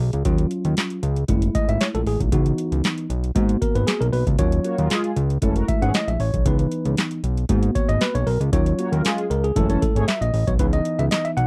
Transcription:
Already playing: tine electric piano G#4
0.00 analog synth bass B1
0.13 analog synth bass C#2, closed hi-hat
0.25 analog synth bass D#2, tine electric piano F#3 C#4 F4, kick, closed hi-hat
0.38 closed hi-hat
0.51 closed hi-hat
0.65 analog synth bass D#2, closed hi-hat
0.77 snare, clap, closed hi-hat
0.90 closed hi-hat
1.03 analog synth bass C#2, closed hi-hat
1.16 closed hi-hat
1.28 analog synth bass F#1, tine electric piano G#3 A3 E4, kick, closed hi-hat
1.42 closed hi-hat
1.55 tine electric piano D#5, kick, closed hi-hat
1.68 analog synth bass G#1, tine electric piano E5, closed hi-hat
1.81 tine electric piano C#5, snare, clap, closed hi-hat
1.95 analog synth bass A#1, tine electric piano A4, closed hi-hat
2.06 analog synth bass A1, tine electric piano G#4, open hi-hat
2.20 analog synth bass B1, kick, closed hi-hat
2.32 analog synth bass C#2, tine electric piano E3 B3 D#4 F#4, kick, closed hi-hat
2.46 closed hi-hat
2.58 closed hi-hat
2.72 analog synth bass C#2, closed hi-hat
2.84 snare, clap, closed hi-hat
2.98 closed hi-hat
3.10 analog synth bass B1, closed hi-hat
3.24 closed hi-hat
3.35 analog synth bass G#2, tine electric piano A#3 B3 F#4, kick, closed hi-hat
3.49 closed hi-hat
3.62 tine electric piano A#4, kick, closed hi-hat
3.75 analog synth bass G#1, tine electric piano B4, closed hi-hat
3.87 tine electric piano G#4, snare, clap, closed hi-hat
4.01 analog synth bass B1, tine electric piano A#4, closed hi-hat
4.13 analog synth bass B1, tine electric piano B4, open hi-hat
4.27 analog synth bass C#2, kick, closed hi-hat
4.38 analog synth bass D#2, tine electric piano F#3 C#4 F4 C#5, kick, closed hi-hat
4.52 closed hi-hat
4.64 analog polysynth A#3 F#4 C#5, closed hi-hat
4.78 analog synth bass D#2, analog polysynth F#3 F4 A#4, closed hi-hat
4.90 analog polysynth G#3 F4 G#4, snare, clap, closed hi-hat
5.04 closed hi-hat
5.16 analog synth bass C#2, closed hi-hat
5.30 closed hi-hat
5.42 analog synth bass F#1, analog polysynth E3 C#4 A4, tine electric piano G#3 A3 E4, kick, closed hi-hat
5.56 analog polysynth F#4 A#4, closed hi-hat
5.68 tine electric piano E5, kick, closed hi-hat
5.81 analog synth bass G#1, analog polysynth E3 C#4 G#4, tine electric piano F#5, closed hi-hat
5.94 tine electric piano D#5, snare, clap, closed hi-hat
6.08 analog synth bass A#1, tine electric piano E5, closed hi-hat
6.20 analog synth bass A1, tine electric piano C#5, open hi-hat
6.34 analog synth bass B1, kick, closed hi-hat
6.45 analog synth bass C#2, tine electric piano E3 B3 D#4 B4, kick, closed hi-hat
6.59 closed hi-hat
6.71 closed hi-hat
6.85 analog synth bass C#2, closed hi-hat
6.97 snare, clap, closed hi-hat
7.11 closed hi-hat
7.24 analog synth bass B1, closed hi-hat
7.37 closed hi-hat
7.49 analog synth bass G#2, tine electric piano A#3 B3 F#4, kick, closed hi-hat
7.63 closed hi-hat
7.75 tine electric piano C#5, kick, closed hi-hat
7.89 analog synth bass G#1, tine electric piano D#5, closed hi-hat
8.01 tine electric piano B4, snare, clap, closed hi-hat
8.15 analog synth bass B1, tine electric piano C#5, closed hi-hat
8.27 analog synth bass B1, tine electric piano A#4, open hi-hat
8.40 analog synth bass C#2, closed hi-hat
8.52 analog synth bass D#2, tine electric piano F#3 C#4 F4 C#5, kick, closed hi-hat
8.66 closed hi-hat
8.78 analog polysynth A#3 F#4 C#5, closed hi-hat
8.92 analog synth bass D#2, analog polysynth F#3 F4 A#4, closed hi-hat
9.04 analog polysynth G#3 F4 G#4, snare, clap, closed hi-hat
9.18 closed hi-hat
9.30 analog synth bass C#2, tine electric piano A#4, closed hi-hat
9.44 tine electric piano G#4, closed hi-hat
9.56 analog synth bass F#1, analog polysynth E3 C#4 A4, tine electric piano G#3 A3 E4 A4, kick, closed hi-hat
9.69 analog polysynth E3 C#4 A4, tine electric piano C#5, closed hi-hat
9.82 tine electric piano A4, kick, closed hi-hat
9.95 analog synth bass G#1, analog polysynth A3 G#4 C#5, closed hi-hat
10.08 tine electric piano E5, snare, clap, closed hi-hat
10.21 analog synth bass A#1, tine electric piano D#5, closed hi-hat
10.34 analog synth bass A1, open hi-hat
10.47 analog synth bass B1, tine electric piano C#5, kick, closed hi-hat
10.59 analog synth bass C#2, tine electric piano E3 B3 D#4 B4, kick, closed hi-hat
10.73 tine electric piano D#5, closed hi-hat
10.85 closed hi-hat
10.99 analog synth bass C#2, tine electric piano E5, closed hi-hat
11.11 tine electric piano D#5, snare, clap, closed hi-hat
11.25 tine electric piano E5, closed hi-hat
11.37 analog synth bass B1, tine electric piano F#5, closed hi-hat

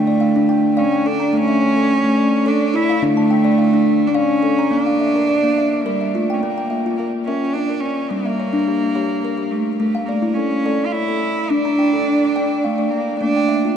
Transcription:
Already playing: kalimba D3 G5, cello A3
0.07 kalimba D5
0.20 kalimba F5
0.36 kalimba D4
0.49 kalimba G5
0.77 cello C#4, kalimba D5 F5
0.92 kalimba G5
1.06 cello D4, kalimba A4
1.20 kalimba A#5
1.33 kalimba A3, cello C#4
1.48 kalimba E5
1.61 kalimba C#5
1.76 kalimba A4
1.90 kalimba C#5
2.04 kalimba A3
2.17 kalimba D5
2.46 cello D4, kalimba A4 C#5
2.61 kalimba D5
2.74 kalimba E4, cello E4
2.89 kalimba F5
3.02 kalimba D3 D4, cello A3
3.17 kalimba A5
3.31 kalimba G5
3.45 kalimba D5
3.58 kalimba F5
3.73 kalimba D4
4.07 cello D4
4.14 cello C#4, kalimba D5 F5
4.43 kalimba A4
4.59 kalimba A#5
4.71 kalimba A#3, cello D4
4.86 kalimba F5
5.00 kalimba E5
5.16 kalimba A#4
5.29 kalimba D5
5.44 kalimba A#3
5.58 kalimba E5
5.85 cello G3, kalimba A#4 D5
6.01 kalimba E5
6.14 cello A3, kalimba F4
6.30 cello C#4, kalimba G5
6.41 cello A#3, kalimba A#3
6.58 kalimba G5
6.70 kalimba E5
6.86 kalimba F4
6.97 cello A#3, kalimba A#4
7.25 cello C#4, kalimba A#4 E5
7.53 cello D4, kalimba D5
7.69 kalimba A#4
7.81 cello C#4
8.11 kalimba G3, cello A#3
8.26 kalimba E5
8.40 kalimba C#5
8.53 kalimba D4
8.68 kalimba G4
8.95 kalimba G4 C#5
9.25 kalimba A#4
9.38 kalimba G4
9.51 cello A3
9.77 cello A3, kalimba A3
9.95 kalimba F5
10.06 cello A#3, kalimba D5
10.22 kalimba E4
10.34 cello C#4, kalimba A4
10.66 kalimba A4 D5
10.86 cello F4
10.92 cello E4, kalimba C#5
11.08 kalimba A4
11.50 kalimba D4, cello D4
11.65 kalimba A#5
11.79 kalimba G5
11.93 kalimba A4
12.07 kalimba D5
12.36 kalimba D5 G5
12.64 cello A3, kalimba F5
12.78 kalimba D5
12.91 cello A#3
13.21 kalimba A3 A#3, cello D4
13.36 kalimba G5
13.49 kalimba E5
13.65 kalimba F4

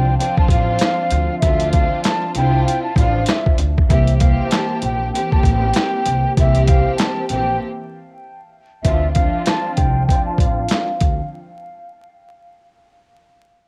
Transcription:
Already playing: upright bass C2, string section F3 C4 D4 F4, flute G5
0.17 string section F3 C4 D4 F4, flute G5, closed hi-hat
0.37 flute A5, kick
0.48 upright bass A1, flute F5, kick, closed hi-hat
0.79 snare, clap, closed hi-hat
1.11 upright bass D2, closed hi-hat
1.40 upright bass D2, string section F3 C4, flute E5, kick, closed hi-hat
1.44 string section D4 F4
1.60 closed hi-hat
1.73 flute F5, kick, closed hi-hat
2.04 flute A5, snare, clap, closed hi-hat
2.34 upright bass C2, string section C4 D4 E4 F4, flute G5, closed hi-hat
2.65 flute G5, closed hi-hat
2.83 flute A5
2.95 upright bass A1, string section F3 C4 D4 F4, flute F5, kick, closed hi-hat
3.26 flute E5, snare, clap, closed hi-hat
3.46 kick
3.58 upright bass D2, closed hi-hat
3.78 kick
3.88 upright bass C2, string section E3 A#3 C4 G4, flute E5, kick, closed hi-hat
4.07 closed hi-hat
4.19 string section E3 A#3 C4 G4, flute F5, kick, closed hi-hat
4.50 flute A5, snare, clap, closed hi-hat
4.82 upright bass A#1, flute G5, closed hi-hat
5.12 string section E3 A#3 C4 G4, flute G5, closed hi-hat
5.32 flute A5, kick
5.43 upright bass A1, flute G5, kick, closed hi-hat
5.73 snare, clap, closed hi-hat
6.05 upright bass C2, closed hi-hat
6.36 upright bass C2, string section E3 A#3 C4 G4, flute E5, kick, closed hi-hat
6.55 closed hi-hat
6.67 flute F5, kick, closed hi-hat
6.97 flute A5, snare, clap, closed hi-hat
7.29 upright bass A#1, string section E3 A#3 C4 G4, flute G5, closed hi-hat
8.83 upright bass D2, string section E3 C4 D4 F4, flute E5, kick, closed hi-hat
9.13 string section F3 C4 D4 F4, flute F5, kick, closed hi-hat
9.46 flute A5, snare, clap, closed hi-hat
9.75 upright bass C2, flute G5, kick, closed hi-hat
10.06 string section F3 C4, flute G5, kick
10.10 string section D4 F4, closed hi-hat
10.26 flute A5
10.38 upright bass A1, flute F5, kick, closed hi-hat
10.69 snare, clap, closed hi-hat
11.00 upright bass D2, kick, closed hi-hat

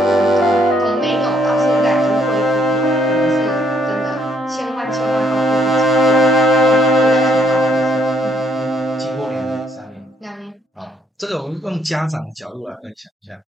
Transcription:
Already playing: baritone saxophone G2, tenor saxophone B3, clarinet F4 D5
0.42 clarinet F5
0.71 clarinet D#5
0.97 baritone saxophone C3, tenor saxophone C4, clarinet D#4 D5
2.21 tenor saxophone C4, clarinet D#4 C5
2.84 tenor saxophone D#4
3.48 tenor saxophone D4
4.17 tenor saxophone C4
4.83 baritone saxophone C3, tenor saxophone C4, clarinet D#4 C5

